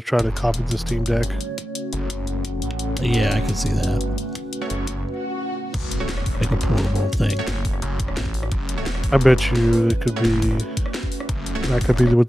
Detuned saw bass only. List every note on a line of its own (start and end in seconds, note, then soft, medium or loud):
0.19 0.53 F#1 medium
0.54 1.05 E1 medium
1.06 1.39 G1 medium
1.93 2.26 F#1 medium
2.27 2.61 F#1 loud
2.62 2.95 A1 medium
2.97 3.30 F#1 medium
3.31 3.82 E1 medium
3.83 4.17 G1 loud
4.70 5.03 F#1 medium
5.74 6.07 F#1 medium
6.09 6.59 E1 medium
6.61 6.94 G1 loud
7.82 8.16 F#1 loud
8.52 8.85 F#1 medium
8.86 9.37 E1 loud
9.38 9.72 G1 medium
11.29 11.62 F#1 medium
11.64 12.14 E1 loud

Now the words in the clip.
to try to copy the Steam Deck. Yeah, I can see that. Make a portable thing. I bet you it could be that could be what